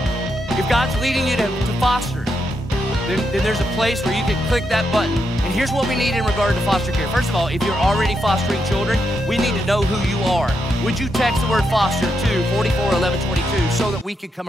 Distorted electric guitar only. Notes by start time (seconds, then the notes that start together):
0.05 A#2
0.26 C2
0.48 C2
0.72 D#2
0.93 C2
1.15 F2
1.37 F#2
1.61 A#2
1.82 G2
2.04 C2
2.27 F2
2.49 C2
2.70 C2
2.93 A#2
3.15 C2
3.38 C2
3.60 A#2
3.82 C2
4.04 C2
4.27 D#2
4.49 C2
4.71 F2
4.94 F#2
5.16 A#2
5.38 G2
5.61 C2
5.83 F2
6.06 C2
6.28 C2
6.50 A#2
6.71 C2
6.93 C2
7.15 A#2
7.39 C2
7.61 C2
7.82 D#2
8.05 C2
8.27 F2
8.49 F#2
8.72 A#2
8.93 G2
9.16 C2
9.38 F2
9.61 C2
9.82 C2
10.05 A#2
10.26 C2
10.48 C2
10.71 A#2
10.93 C2
11.15 C2
11.38 D#2
11.60 C2
11.82 F2
12.03 F#2
12.26 A#2
12.69 C2
13.35 C2
13.57 A#2
13.80 C2